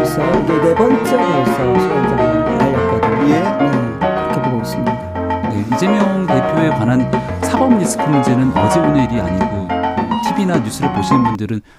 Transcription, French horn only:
X:1
M:4/4
L:1/8
Q:1/4=212
K:Bbm
V:1 name="French horn"
F E4 z2 D- | D2 F G2 A2 G | E B,3 z4 | z8 |
z8 | z8 | z8 | z8 |
z8 | z8 |]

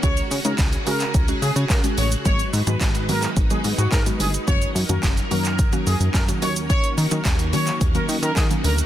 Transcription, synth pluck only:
X:1
M:4/4
L:1/16
Q:1/4=108
K:F#
V:1 name="Synth pluck"
[G,CF]2 z [G,CD]2 z [G,CF]2 z [G,CF]3 z [G,CF]2 z | [D,F,G,B,F]2 z [D,F,G,B,F]2 z [D,F,G,B,F]2 z [D,F,G,B,F]3 z [D,F,G,B,F]2 z | [D,F,A,CF]2 z [D,F,A,CF]2 z [D,F,A,CF]2 z [D,F,A,CF]3 z [D,F,A,CF] [D,F,A,CF]2- | [D,F,A,CF]2 z [D,F,A,CF]2 z [D,F,A,CF]2 z [D,F,A,CF]3 z [D,F,A,CD]2 z |]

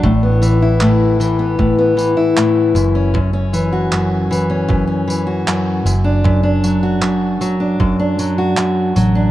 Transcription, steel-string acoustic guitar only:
X:1
M:4/4
L:1/16
Q:1/4=77
K:Dlyd
V:1 name="Steel-string acoustic guitar" clef=bass
A,, B, E, E A,,2 E, B, A,, B, E, E A,,2 F,, C | F,, C E, F F,,2 E, C F,, C E, F F,,2 F,, D | F,, D F, F F,,2 F, D F,, D F, F F,,2 F, D |]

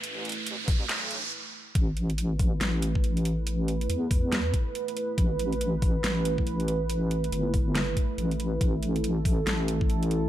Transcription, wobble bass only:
X:1
M:4/4
L:1/8
Q:"Swing 16ths" 1/4=140
K:C
V:1 name="Wobble bass" clef=bass
A,,,2 A,,,2 B,,,2 z2 | A,,,4 A,,,4- | A,,,2 E,,3 z3 | A,,,4 A,,,4- |
A,,,2 G,,,3 z A,,,2 | A,,,4 A,,,4 |]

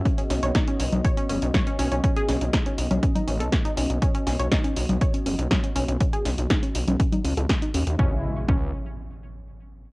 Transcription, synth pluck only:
X:1
M:4/4
L:1/16
Q:1/4=121
K:Bmix
V:1 name="Synth pluck"
C C C c D C z2 c C C z c C C C | C G C z D C z C C D C A z D C z | C C C c D C z2 c C C z c C C C | C G C z D C z C C D C A z D C z |
C z3 C2 z8 z2 |]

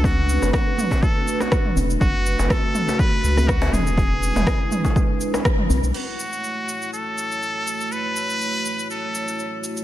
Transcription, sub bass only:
X:1
M:4/4
L:1/16
Q:"Swing 16ths" 1/4=122
K:F#m
V:1 name="Sub bass" clef=bass
C,,3 F,,, z8 z2 E,,,2 | F,,,3 F,,, z6 C,,4 E,,,2- | E,,,3 E,,, z8 z2 B,,, B,,, | z16 |
z16 |]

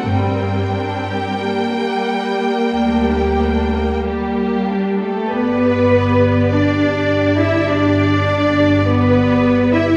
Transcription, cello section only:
X:1
M:4/4
L:1/16
Q:1/4=49
K:Gm
V:1 name="Cello section"
G,,4 z4 D,,4 G,3 A, | [K:G] B,4 D3 E D4 B,3 E |]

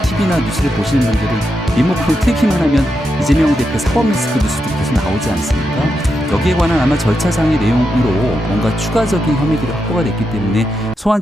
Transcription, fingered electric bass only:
X:1
M:4/4
L:1/8
Q:1/4=109
K:D
V:1 name="Fingered electric bass" clef=bass
A,,, A,,, A,,, A,,, A,,, A,,, A,,, A,,, | D,, D,, B,,, D,, D,, D,, D,, B,, | D,, D,, D,, D,, D,, D,, D,, D,, | A,,,8- |
A,,,8 |]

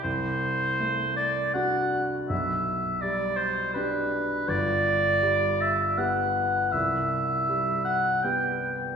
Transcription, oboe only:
X:1
M:3/4
L:1/8
Q:1/4=80
K:G
V:1 name="Oboe"
c3 d f z | e2 d c B2 | d3 e f2 | e3 f g z |]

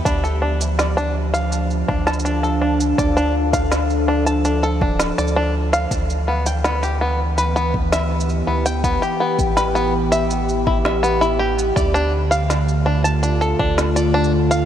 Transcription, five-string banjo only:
X:1
M:4/4
L:1/16
Q:1/4=82
K:Ddor
V:1 name="Five-string banjo"
D A D z d D z f3 D a D A D z | d D z f3 D a D A D z d D z f | z2 B, g B, G B, z B B, z e3 B, g | B, G B, z B B, z e3 E e B, E G z |
d D z f3 D a D A D z d D z f |]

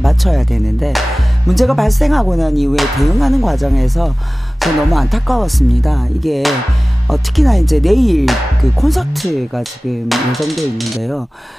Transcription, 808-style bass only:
X:1
M:4/4
L:1/16
Q:1/4=131
K:Bblyd
V:1 name="808-style bass" clef=bass
B,,,8- B,,,2 B,,,4 D,2 | F,,,8- F,,,2 F,,,4 A,,,2 | F,,,6- F,,, E,,,3 F,,,6 | B,,,4 C,,2 z4 B,,,6 |
B,,,8- B,,,2 B,,,4 D,2 | z16 |]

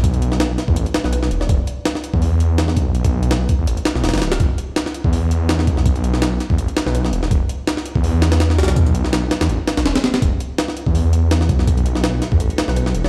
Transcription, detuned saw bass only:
X:1
M:4/4
L:1/16
Q:"Swing 16ths" 1/4=165
K:Em
V:1 name="Detuned saw bass" clef=bass
B,,,6 z E,, A,,, z2 B,,,3 E,,,2 | E,,, z6 E,,6- E,, B,,,2- | B,,,6 z E,, A,,, z2 B,,, E,,, G,,, D,,,2 | E,,, z6 E,,6- E,, B,,,2- |
B,,,6 z E,, A,,, z2 B,,,3 E,,,2 | E,,, z6 E,,6- E,, B,,,2- | B,,,6 z E,, A,,, z2 B,,, E,,, z3 | E,,, z6 E,,6- E,, B,,,2- |
B,,,6 z E,, A,,, z2 B,,,3 E,,,2 |]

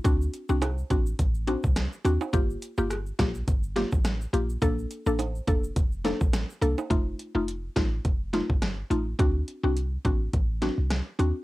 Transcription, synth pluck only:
X:1
M:4/4
L:1/16
Q:"Swing 16ths" 1/4=105
K:Fmix
V:1 name="Synth pluck"
[CD^F]3 [CDF] z2 [CDF] z3 [CDF] z3 [CDF] z | [B,FG]3 [B,FG] z2 [B,FG] z3 [B,FG] z3 [B,FG] z | [B,DA]3 [B,DA] z2 [B,DA] z3 [B,DA] z3 [B,DA] z | [A,EF]3 [A,EF] z2 [A,EF] z3 [A,EF] z3 [A,EF] z |
[CD^F]3 [CDF] z2 [CDF] z3 [CDF] z3 [CDF] z |]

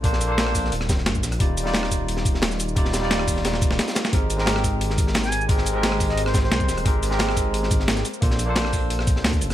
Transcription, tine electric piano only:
X:1
M:4/4
L:1/16
Q:1/4=176
K:Ablyd
V:1 name="Tine electric piano"
[B,D=Ac]3 [B,DAc]4- [B,DAc] z8 | [G,EFd]3 [G,EFd]8 z4 z | [G,EFd]3 [G,EFd]8 z4 z | [A,CGB]3 [A,CGB]8 z4 z |
[A,CGB]3 [A,CGB]8 z4 z | [A,CGB]3 [A,CGB]8 z4 z | [B,D=Ac]3 [B,DAc]8 z4 z |]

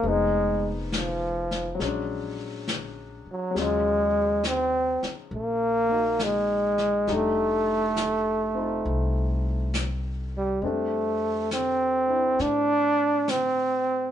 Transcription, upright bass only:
X:1
M:4/4
L:1/8
Q:"Swing" 1/4=68
K:Fmix
V:1 name="Upright bass" clef=bass
F,,,4 B,,,3 z | E,,3 z B,,,4 | F,,,4 C,,4 | [K:F] F,,4 A,,4 |]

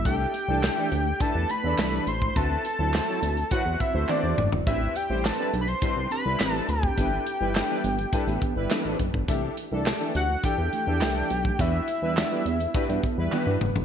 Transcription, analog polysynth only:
X:1
M:4/4
L:1/16
Q:1/4=104
K:Clyd
V:1 name="Analog polysynth"
z3 [E,DA] z [E,DA] z2 [E,DA] z2 [E,DA]3 z2 | z3 [F,EA] z [F,EA] z2 [F,EB] z2 [A,Fc]3 z2 | z3 [G,Ec] z [G,EB] z2 [G,Ec] z2 [G,EB]3 z2 | z3 [G,EB] z [G,EB] z2 [G,EB] z2 [G,EB]3 z2 |
z3 [E,DA] z [E,DA] z2 [E,DA] z2 [E,DA]3 z2 | z3 [G,EB] z [G,EB] z2 [G,EB] z2 [G,EB]3 z2 |]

